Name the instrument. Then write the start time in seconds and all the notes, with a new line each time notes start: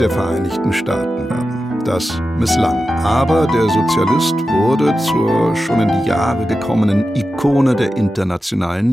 grand piano
0.10 G3 B3 E4 B4
0.31 G4
0.50 G3 B3 E4 A4
0.90 G3 B3 E4 B4
1.30 B2
1.70 A3 B3 D#4
2.09 E2
2.48 G3 B3 E4 F#5
2.88 E2 G5
3.09 F5
3.28 E3 B3 E4 G5
3.49 B5
3.68 E3 B3 E4 A5
3.89 C6
4.07 E3 B3 E4 B5
4.48 A2 A5
4.87 E3 C4 E4 G5
5.08 B5
5.28 E3 C4 E4 A5
5.68 E3 C4 E4 F5
5.89 G5
6.09 F2 F5
6.51 A3 C4 F4 E5
6.91 F#2 D5
7.33 C4 D4 A4
7.52 C5
7.73 G3 D4 G4 B4